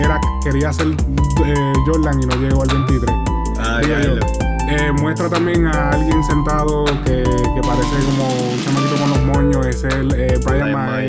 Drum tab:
HH |x-----------x-----------x-----x-----x-----------x-----------x-----------x---x---x---x-----------|x-----------x-----------x-----x-----x-----x-----x-----------x--x--x--x--x-----------o-----------|x-----------x-----------x-----x-----x-----------x-----------x-----------x---x---x---x-----------|x-----------x-----------x-----------o-----------x-----------x-----------x-----------o-----------|
CP |------------------------------------------------x-----------------------------------------------|------------------------------------------------x-----------------------x-----------------------|------------------------------------------------x-----------------------------------------------|------------------------------------------------x-----------------------------------------------|
SD |------------------------------------------------------------------------------------------------|------------------------------------------------------------------------------------------------|------------------------------------------------------------------------------------------------|------------------------------------------------------------------------------------------------|
BD |o-----------o-----------------------------------------------o-----------o-----------o-----------|------------o-----------------------------------------------o-----------------------o-----------|o-----------o-----------------------------------------------o-----------o-----------o-----------|------------------------------------------------------------o-----------------------o-----------|

HH |x-----------x-----------x-----x-----x-----------x-----------x-----------x---x---x---x-----------|x-----------x-----------x-----x-----x-----x-----x-----------x--x--x--x--x-----------o-----------|x-----------x-----------x-----x-----x-----------x-----------x-----------x---x---x---x-----------|
CP |------------------------------------------------x-----------------------------------------------|------------------------------------------------------------------------------------------------|------------------------------------------------x-----------------------------------------------|
SD |------------------------------------------------------------------------------------------------|o-----o-----o-----o-----o-----o-----o-----o-----o-----o-----o-----o-----o-----o-----o-----o-----|------------------------------------------------------------------------------------------------|
BD |o-----------o-----------------------------------------------o-----------o-----------o-----------|------------------------------------------------------------------------------------------------|o-----------o-----------------------------------------------o-----------o-----------o-----------|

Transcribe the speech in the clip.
Era, quería ser eh, Jordan y no llegó al 23. Ah, ya, Eh, muestra también a alguien sentado que, que parece como un chamaquito con los moños. Es el eh, Brian, Brian Miles.